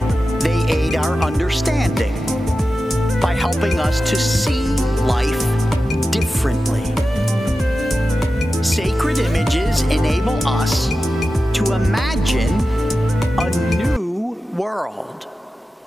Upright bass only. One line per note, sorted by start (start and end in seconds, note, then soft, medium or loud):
0.00 0.34 A1 medium
0.41 0.91 A1 medium
0.91 1.28 E2 medium
1.34 1.86 A1 loud
1.84 1.93 A2 medium
2.15 2.47 G1 medium
2.47 2.84 A1 medium
2.91 3.41 A1 medium
3.41 3.78 E2 medium
3.85 4.36 A1 medium
4.34 4.43 A2 medium
4.66 4.97 G1 loud
4.97 5.34 A1 medium
5.41 5.91 A1 medium
5.91 6.28 E2 medium
6.35 6.74 A1 loud
6.84 7.17 A1 medium
7.16 7.34 A2 loud
7.47 7.55 A1 medium
7.91 8.41 A1 medium
8.41 8.77 E2 medium
8.84 9.36 A1 medium
9.35 9.43 A2 medium
9.65 9.97 G1 medium
9.97 10.34 A1 medium
10.41 10.91 A1 medium
10.91 11.28 E2 medium
11.35 11.86 A1 loud
11.84 11.93 A2 medium
12.15 12.47 G1 medium
12.47 12.84 A1 medium
12.91 13.40 A1 medium
13.40 13.77 E2 medium
13.85 13.96 A1 medium